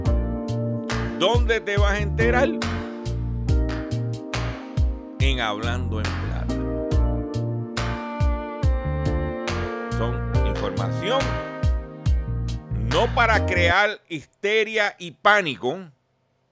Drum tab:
HH |x-x-x-x-x-x-x-x-|x-xxx-x-x-x-x-x-|x-x-x-x-x-x-x-x-|x-x-x-x-x-x-x-x-|
CP |----x-------x---|-x--x-------x---|----x-------x---|-x--x-------x---|
BD |o-----o-o-o-----|o-----o-o-------|o-----o-o-o-----|o-----o-o-------|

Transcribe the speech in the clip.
¿Dónde te vas a enterar? En Hablando en Plata. Son información no para crear histeria y pánico,